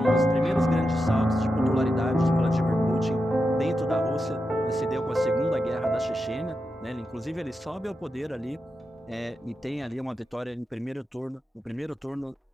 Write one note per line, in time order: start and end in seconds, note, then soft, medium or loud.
0.00 0.12 G#3 soft
0.00 0.13 A3 soft
0.00 0.13 B3 soft
0.05 4.94 A1 soft
0.05 4.92 C5 soft
0.56 5.42 E2 soft
1.07 5.94 A2 soft
1.59 6.46 C3 soft
2.15 7.01 E3 soft
2.72 7.59 A3 soft
3.31 8.18 C4 soft
3.90 8.77 E4 soft
4.50 9.05 A4 soft
5.15 9.06 C5 soft
5.84 9.06 E5 soft